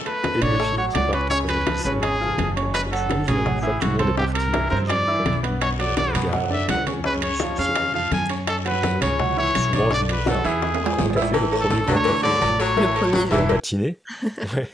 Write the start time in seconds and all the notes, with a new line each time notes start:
0.05 A3 A4 B4 A5, high bongo, high conga, high timbale
0.24 high bongo, high conga, high timbale
0.41 A1 D3 D4 C#5 D5, high bongo, high conga, low conga, high timbale
0.59 A3 A4 A5, high bongo, high conga
0.77 F#3 F#4 C#5 F#5, high conga
0.94 C#2 D5, high bongo, low bongo, high conga, high timbale, low timbale
1.13 C#4 B4 C#5 C#6, high bongo, high timbale
1.30 C#3 C#4 C#5, high bongo, high conga
1.48 B4, high bongo, high conga, high timbale
1.67 F3 F4 F5, high bongo, high conga, high timbale
1.84 G#1 C#3 C#4 B4 C#5, high bongo, high conga
2.02 G#4, high bongo, high conga, high timbale
2.21 F3 F4 F5, high conga
2.38 F#1, high bongo, low bongo, high conga, high timbale
2.56 C#4 C#5 C#6, high bongo, high conga, high timbale
2.74 B4, high bongo, high conga, high timbale
2.91 F#3 F#4 A4 F#5, high bongo, high conga, high timbale
3.10 high bongo, high conga, high timbale
3.27 A1 C#3 C#4 G#4 C#5, high bongo, high conga, low conga, high timbale
3.45 F#3 F#4 F#5, high bongo, high conga, low conga
3.62 E3 E4 G#4 E5, high conga
3.81 C2 F#4, high bongo, low bongo, high timbale
3.99 C4 A4 C5 C6, high bongo, high conga, high timbale
4.17 C3 C4 G4 C5, high bongo, high conga
4.34 A#4, high bongo, high conga, high timbale
4.53 E3 E4 E5, high bongo, high conga, high timbale
4.70 G2 C3 C4 A#4 C5, high bongo, high conga
4.88 D5, high bongo, high conga, high timbale
5.07 E3 E4 E5, high conga
5.26 B1, high bongo, low bongo, high conga, high timbale
5.43 B3 B4 B5, high bongo, high conga, high timbale
5.61 C#5, high bongo, high conga, high timbale, long guiro
5.79 F#3 F#4 D5 F#5, high bongo, high conga, high timbale
5.97 D5, high bongo, high conga, high timbale, short guiro
6.14 F#2 B2 B3 B4, high bongo, high conga, low conga, high timbale, short guiro
6.32 F#3 F#4 F#5, high bongo, high conga, low conga, long guiro
6.50 D3 D4 D5 E5, high conga
6.68 C#2 F#5, high bongo, low bongo, high conga, high timbale, low timbale, short guiro
6.86 C#4 C#5 C#6, high bongo, high conga, high timbale, short guiro
7.04 C#3 C#4 B4 C#5, high bongo, high conga, long guiro
7.22 C#5, high bongo, high conga, high timbale
7.40 F3 F4 F5, high bongo, high conga, high timbale, short guiro
7.57 F2 C#3 C#4 C#5 F5, high bongo, high conga, short guiro
7.75 high bongo, high conga, high timbale, long guiro
7.93 F3 F4 F5, high conga
8.11 F#2 G#5, high bongo, low bongo, high conga, high timbale, short guiro
8.29 C#4 C#5 C#6, high bongo, high conga, high timbale, short guiro
8.47 A4, high bongo, high conga, high timbale, long guiro
8.65 F#3 F#4 B4 F#5, high bongo, high conga, high timbale
8.83 high bongo, high conga, high timbale, short guiro
9.01 C#2 C#3 C#4 C#5, high bongo, high conga, low conga, high timbale, short guiro
9.19 F#3 F#4 F#5, high bongo, high conga, low conga, long guiro
9.37 E3 E4 C#5 E5, high conga
9.55 B1, high bongo, low bongo, high conga, high timbale, short guiro
9.73 D4 C#5 D5 D6, high bongo, high conga, high timbale, short guiro
9.91 D3 D4 D5, high bongo, high conga, long guiro
10.09 B4, high bongo, high conga, high timbale
10.26 F#3 F#4 A4 F#5, high bongo, high conga, high timbale, short guiro
10.44 E2 E3 E4 G#4 E5, high bongo, high conga, short guiro
10.62 high bongo, high conga, high timbale, long guiro
10.75 high timbale
10.80 G#3 G#4 G#5, high conga
10.86 low timbale
10.98 A1, high bongo, low bongo, high conga, low timbale, short guiro
11.10 low timbale
11.16 E4 E5 E6, high bongo, high conga, short guiro
11.22 low timbale
11.33 E3, cowbell, high conga, low agogo, long guiro
11.52 A3 A4 C#5, high conga, low agogo
11.61 A4
11.70 cowbell, high conga, short guiro
11.87 D2 D3 F#3 D4 D5, cowbell, high conga, low conga, low agogo, short guiro
11.94 C#5
12.05 E3, cowbell, high conga, low agogo, long guiro
12.22 D3 F#3 F#4 A4 D5, cowbell, high conga
12.42 A1, cowbell, high conga, low timbale, low agogo, short guiro
12.59 F#3 A3 A4 C#5, cowbell, low agogo, short guiro
12.76 E3 E4 E5, cowbell, high conga, low agogo, long guiro
12.95 A3 A4 C#5, high conga, low agogo
13.13 F#3, cowbell, high conga, short guiro
13.31 E1 E3 E4 E5, cowbell, high conga, low agogo, short guiro
13.49 cowbell, high conga, low agogo, long guiro